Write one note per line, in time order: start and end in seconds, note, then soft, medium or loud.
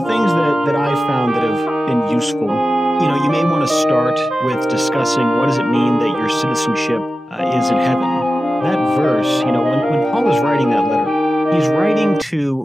0.04 0.88 A#2 medium
0.04 1.26 D4 medium
0.04 0.61 F4 medium
0.04 0.12 C6 medium
0.11 1.27 A#5 medium
0.66 0.86 A#4 medium
0.86 1.26 D3 medium
0.86 1.26 G#4 medium
1.27 2.46 D#3 medium
1.27 1.67 D#4 medium
1.27 1.69 G4 medium
1.27 1.67 G5 medium
1.68 2.10 D#4 medium
1.68 2.29 D#4 medium
1.68 2.50 G5 medium
1.68 1.72 G#5 medium
2.09 2.52 D4 medium
2.48 3.68 F3 medium
2.48 3.30 C4 medium
2.48 3.11 G#4 medium
2.48 2.54 A#5 medium
2.53 3.70 G#5 medium
3.10 3.28 C5 medium
3.29 3.70 D4 medium
3.29 3.69 D5 medium
3.70 4.23 D#3 medium
3.70 4.23 D#4 medium
3.70 4.30 D#5 loud
3.70 4.23 G5 medium
4.30 4.53 C5 medium
4.51 4.94 C3 medium
4.51 4.90 D#4 medium
4.51 4.95 A#4 medium
4.51 4.94 G5 medium
4.92 5.73 A#2 medium
4.92 6.13 D4 medium
4.92 5.53 F4 medium
4.92 6.14 A#5 medium
5.54 5.73 A#4 medium
5.74 6.16 D3 medium
5.74 6.16 G#4 medium
6.15 7.18 D#3 medium
6.15 7.17 D#4 medium
6.15 6.97 G4 medium
6.15 7.16 A#5 medium
7.38 8.57 F3 medium
7.38 8.17 C4 medium
7.38 8.16 G#4 medium
7.38 7.96 F5 loud
8.02 8.24 A#5 loud
8.20 8.40 C4 medium
8.20 8.63 G#4 medium
8.20 8.42 G#5 medium
8.41 8.63 D4 medium
8.41 8.62 F5 loud
8.61 9.81 C3 medium
8.61 9.01 D#4 medium
8.61 9.02 G4 medium
8.61 8.69 G#5 loud
8.68 9.05 G5 loud
9.02 9.85 D#4 medium
9.02 9.44 G4 medium
9.02 9.23 D#5 loud
9.24 9.44 D5 medium
9.42 9.84 G#4 medium
9.42 9.48 G5 medium
9.47 9.63 F5 medium
9.64 9.85 D#5 medium
9.83 11.03 A#2 medium
9.83 11.05 D4 medium
9.83 10.65 A#4 medium
9.83 10.06 F5 loud
10.05 10.24 G5 loud
10.24 10.44 G#5 loud
10.45 10.65 A#5 loud
10.64 11.05 G#4 medium
10.64 11.05 G#5 loud
11.05 12.22 D#3 medium
11.05 11.45 D#4 medium
11.05 11.43 G4 medium
11.05 11.45 G5 loud
11.44 11.86 D#4 medium
11.44 12.22 G4 medium
11.44 12.06 D#5 loud
11.87 12.22 D4 medium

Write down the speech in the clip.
things that that I've found that have been useful. You know, you may want to start with discussing what does it mean that your citizenship uh, is in heaven. That verse, you know, when when Paul is writing that letter, he's writing to